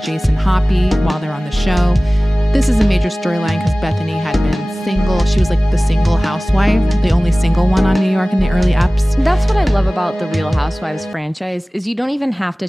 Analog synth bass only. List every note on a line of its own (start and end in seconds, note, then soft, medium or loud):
0.24 0.86 G#1 loud
0.91 1.08 F#1 medium
1.53 1.74 D#1 medium
1.77 2.78 G#1 medium
2.81 3.02 G#1 medium
4.34 4.50 F#1 loud
4.95 5.17 D#1 medium
5.20 6.20 G#1 medium
6.48 7.06 G#1 medium
7.10 7.72 G#1 loud
7.77 7.93 F#1 medium
8.38 8.60 D#1 medium
8.62 9.63 G#1 medium
9.67 9.88 G#1 medium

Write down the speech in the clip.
Jason Hoppy while they're on the show. This is a major storyline because Bethenny had been single. She was like the single housewife, the only single one on New York in the early eps. That's what I love about the Real Housewives franchise is you don't even have to